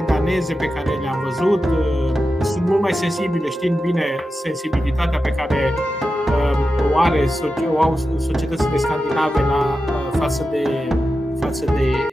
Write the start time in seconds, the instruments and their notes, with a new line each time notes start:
Already playing: santur F4 G#4 A#4 C5
0.08 upright bass C2, santur G4, frame drum
0.60 santur A#4, frame drum
0.85 upright bass G2, santur C5, frame drum
1.13 santur A#4
1.38 santur F4, frame drum
1.62 upright bass C2, santur E4, frame drum
2.15 santur G4, frame drum
2.40 upright bass G2, santur G#4, frame drum
2.67 santur G4
2.92 santur F4, frame drum
3.17 santur C5
3.26 santur C5
3.33 santur C5
3.40 santur C5
3.48 santur C5
3.55 santur C5
3.63 santur C5
3.72 santur C5
3.79 santur C5
3.86 santur C5
3.94 santur C5
4.01 santur C5
4.08 santur C5
4.73 upright bass C2, frame drum
5.25 frame drum
5.50 upright bass C2, kamancheh A#4, santur A#4, frame drum
5.76 kamancheh C5, santur C5
6.02 santur G#4, kamancheh G#4, frame drum
6.27 upright bass C2, santur A#4, kamancheh A#4, frame drum
6.53 kamancheh G#4, santur G#4
6.61 kamancheh G4
6.68 kamancheh G#4
6.79 santur G4, frame drum
7.05 upright bass C2, santur F4, kamancheh F4, frame drum
7.57 santur E4, kamancheh E4, frame drum
7.82 upright bass C2, frame drum
8.35 frame drum
8.59 upright bass C2, kamancheh G#4, santur G#4, frame drum
8.84 santur A#4, kamancheh A#4
9.09 santur G4, kamancheh G4, frame drum
9.35 upright bass C2, santur G#4, kamancheh G#4, frame drum
9.55 kamancheh G#4
9.61 santur G4, kamancheh G4
9.88 santur F4, frame drum
10.13 upright bass C2, santur E4, kamancheh E4, frame drum
10.64 kamancheh E4, santur E4, frame drum
10.91 upright bass C2, frame drum
11.42 frame drum
11.67 upright bass C2, kamancheh G#4, santur G#4, frame drum
11.93 kamancheh A#4, santur A#4